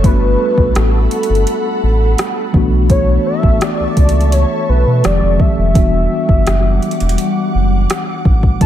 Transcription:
Already playing: A4, downlifter
0.03 G1 G3 A3 B3 D4 B4 F#5 B5, kick, closed hi-hat
0.08 F#4
0.58 B1, kick
0.75 A1 A4, cross-stick, closed hi-hat
1.11 closed hi-hat
1.23 closed hi-hat
1.29 G1
1.35 closed hi-hat
1.47 closed hi-hat
1.83 A1
2.18 cross-stick, closed hi-hat
2.53 B1 E3 A3 B3 D4 E5 A5 C#6, kick
2.57 F#4
2.90 C#5, kick, closed hi-hat
3.26 E5
3.43 A1, kick
3.61 D5, cross-stick, closed hi-hat
3.80 C#2
3.97 C#2, kick, closed hi-hat
4.09 closed hi-hat
4.21 closed hi-hat
4.32 C#5, closed hi-hat
4.69 B1 B4
4.87 B2
5.04 F1 D#3 F3 G#3 C4 G4 D5, cross-stick, closed hi-hat
5.22 F1
5.40 E5, kick
5.58 F1
5.74 E1 E3 G3 B3 D4 F#5 D6, kick, closed hi-hat
5.78 F#4
6.29 G1, kick
6.47 F#1, cross-stick, closed hi-hat
6.82 closed hi-hat
6.91 closed hi-hat
7.00 E1, closed hi-hat
7.09 closed hi-hat
7.18 closed hi-hat
7.55 F#1
7.90 cross-stick, closed hi-hat
8.25 A1, kick
8.43 kick
8.60 B1 F#3 A3 C#4 A4 E5 A5 C#6, kick, closed hi-hat

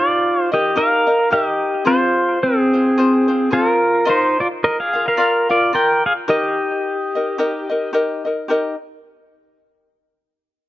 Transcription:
Already playing: D#4 G4 A#4
0.00 F4 D5
0.42 C5
0.52 D#4 G4 A#4 D#5
0.76 D#4 G4 A#4 D#5 F5
1.07 D#4 A#4 D#5
1.30 D#4 G4 A#4 D#5
1.85 C4 F4 G#4 C5
2.43 C4 G#4
2.73 C4 F4 C5
2.98 C4 F4 G#4 C5
3.28 C4 F4 C5
3.50 C4 F4 G#4 A#4 C5
4.05 F4 A#4 D#5 F5
4.10 D#4 C5
4.40 F4 D5
4.64 A#4 D#5
4.80 G#4 F5
4.93 F4 A#4 F5
5.08 A#4 F5
5.17 F4 A#4 D5 F5
5.49 F4 A#4 D5 F5
5.73 F4 A#4 D5 F5 G5
6.06 G#4 F5
6.28 D#4 G4 A#4 D#5
7.15 D#4 A#4 D#5
7.38 D#4 G4 A#4 D#5
7.69 D#4 A#4 D#5
7.93 D#4 G4 A#4 D#5
8.25 D#4 A#4 D#5
8.48 D#4 G4 A#4 D#5

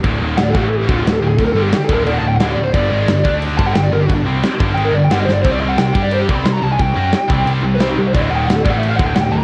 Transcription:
0.04 D1 D2 A2 D3, kick, crash
0.21 D#1 D#2 A#2 D#3
0.37 D1 D2 A2 F#5, snare, crash
0.43 D5
0.50 A2 F#4 A4
0.54 A1 E3 A3, kick
0.60 G4
0.69 A4, crash
0.78 G4
0.87 D1 D2 A2 D3 F#4, kick
0.95 F4
1.05 D1 D2 A2 F#4, snare, crash
1.13 A4
1.21 D1 D2 A2 G4
1.28 G#4
1.38 D1 D2 A2 A4, kick, crash
1.45 A#4
1.53 G1 G2 D3 G3 A4
1.62 G4
1.69 F#4, snare, crash
1.76 G4
1.84 A4
1.89 D1 D2 A2 D3, kick
1.94 A#4
2.03 D#1 D#2 A#2 D#3 A4 D5, crash
2.13 F#5
2.19 D1 D2 A5
2.23 A2
2.28 G5
2.36 D1 D2 F#5
2.40 A2 D3 D#5, snare, crash
2.52 D5
2.57 D1 D2 A2
2.63 C5
2.72 G1 G2 D3 G3 D5, kick, crash
2.91 G#1 G#2 D#3 G#3
3.08 G1 G2 D3, snare, crash
3.24 D2 D3 A3 D4, kick
3.42 crash
3.57 G1 G2 D3 G3 A5, kick
3.66 F#5
3.74 G1 G2 D3 G5, snare, crash
3.83 D5
3.92 G1 G2 D3 A#4
4.00 G4
4.06 G1 G2 D3 F#4, kick, crash
4.15 D4
4.24 C2 C3 G3 C4
4.43 snare, crash
4.58 G1 G2 D3 G3, kick
4.75 G#1 G#2 D#3 G#3 G5, crash
4.85 A#4
4.93 G1 G2 D3 D5
5.04 G1 G5
5.10 G2 D3 G3 F#5, snare, crash
5.20 D#5
5.25 G1 G2 D3 C5, snare
5.34 D5
5.43 C2 C3 G3 C4 C5, kick, crash
5.51 D5
5.60 C2 C3 G3 C4 D#5
5.69 F#5
5.78 C2 C3 G3 G5, snare, crash
5.93 G2 G3 D4 G4, kick
6.03 D5
6.11 C5, crash
6.20 G4
6.27 C2 C3 G3 C4 D6, kick
6.35 B5
6.45 C2 C3 G3 C6, snare, crash
6.53 A#5
6.61 C2 C3 G3 A5
6.72 G#5
6.78 C2 C3 G3 G5, kick, crash
6.94 F#2 F#3 C#4 F#4
7.12 snare, crash
7.28 C2 C3 G3 C4, kick
7.46 C2 C3 G3 C4, crash
7.62 C2 C3 G3
7.75 C3 B4
7.79 C2 G3 C4 C5, snare, crash
7.89 D#4
7.97 C2 C3 G3 G4
8.07 C5
8.13 D1 D2 A2 D3 D5, kick, crash
8.21 D#5
8.30 D#1 D#2 A#2 D#3 F#5
8.36 G5
8.46 D1 D2 A2 F#5, crash
8.50 snare
8.55 A4
8.63 A1 A2 E3 A3 D5, kick
8.70 F#5
8.79 E5
8.83 crash
8.89 F5
8.96 D1 D2 A2 D3 F#5, kick
9.06 G5
9.15 D1 D2 A2 F#5, snare, crash
9.22 G5
9.31 D1 D2 A2 A5
9.38 A#5

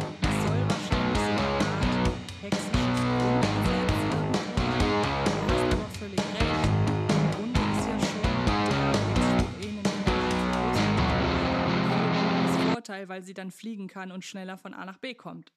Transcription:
0.01 ride
0.23 G#1 G#2 D#3 G#3, kick, ride
0.47 G#1 G#2 D#3, ride
0.69 snare, ride
0.91 B1 B2 F#3 B3, kick, ride
1.14 G#2 G#3 D#4 G#4, kick, ride
1.37 C#2 C#3 G#3 C#4, snare, ride
1.60 G#1 G#2 D#3, snare, ride
1.82 B1 B2 F#3 B3, kick, ride
2.05 kick, ride
2.28 ride
2.52 snare, ride
2.73 B1 B2 F#3 B3, kick, ride
2.97 ride
3.20 snare, ride
3.42 G#1 G#2 D#3 G#3, snare, ride
3.64 B1 B2 F#3 B3, kick, ride
3.88 G#1 G#2 D#3 G#3, kick, ride
4.11 G#1 G#2 D#3, ride
4.34 snare, ride
4.57 B1 B2 F#3 B3, kick, ride
4.70 snare
4.80 G#2 G#3 D#4 G#4, kick, ride
5.03 C#2 C#3 G#3 C#4, ride
5.26 G#1 G#2 D#3, snare, ride
5.49 B1 B2 F#3 B3, kick, ride
5.71 kick, ride
5.94 ride
6.17 snare, ride
6.40 D#2 D#3 A#3 D#4, kick, ride
6.53 snare
6.63 G#1 G#2 D#3, kick, ride
6.87 G#1 G#2 D#3, ride
7.09 G#1 G#2 D#3, snare, ride
7.32 ride
7.55 G#1 G#2 D#3 G#3, kick, ride
7.78 G#1 G#2 D#3, ride
8.02 snare, ride
8.24 B1 B2 F#3 B3, kick, ride
8.46 G#2 G#3 D#4 G#4, kick, ride
8.69 C#2 C#3 G#3 C#4, snare, ride
8.92 G#1 G#2 D#3, snare, ride
9.15 B1 B2 F#3 B3, kick, ride
9.39 kick, ride
9.62 ride
9.85 snare, ride
10.07 B1 B2 F#3 B3, kick, ride
10.19 snare
10.30 ride
10.53 ride
10.75 G#1 G#2 D#3 G#3, snare
10.98 B1 B2 F#3 B3, mid tom
11.10 floor tom
11.20 F2 C3 F3 G#3 C4
11.43 F3 G#3 C4
11.66 C3 F3 G#3 C4
11.89 F3 G#3 C4
12.12 F2 C3 F3 G#3 C4
12.34 F3 G#3 C4
12.57 C3 F3 G#3 C4

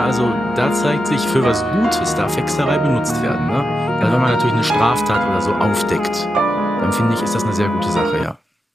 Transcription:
Already playing: D2 F3 F#3 A#3 F#4 G#4 A#4 F#5 G#5 A#5
0.00 G#3
0.20 A#3 A#4
0.42 F3
0.61 G#3 F4 F5
0.84 F#3
1.04 G#3
1.25 F3
1.43 D#2 D#4 F#4 D#5
1.66 F#3
1.84 A#3 F4 F5
2.07 D#3
2.28 F#3 G#4
2.48 F3
2.66 F#3 D#4 A#4 D#5
2.88 D#3
3.08 A#2 F#4
3.28 F#3
3.48 A#3 G#4
3.68 D#3
3.88 F#3 A#4
4.09 F3
4.27 F#3 A#4 A#5
4.51 D#3
4.70 D2 G#4 B4 G#5
4.95 G#3
5.14 B3 F5 F6
5.37 F3
5.57 G#3 A#4
5.77 F#3
5.97 G#3 G#4
6.17 F3
6.35 D3 D5 D6
6.40 B4
6.57 G#3
6.77 B3 A#4
6.98 F3
7.17 G#3 B4
7.37 F#3
7.58 G#3 B4
7.78 F3
7.96 D2 A#4 A#5
8.19 G#3

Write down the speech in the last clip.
Also da zeigt sich, für was Gutes darf Hexerei benutzt werden. Ne? Genau. Also wenn man natürlich eine Straftat oder so aufdeckt, dann finde ich, ist das eine sehr gute Sache, ja.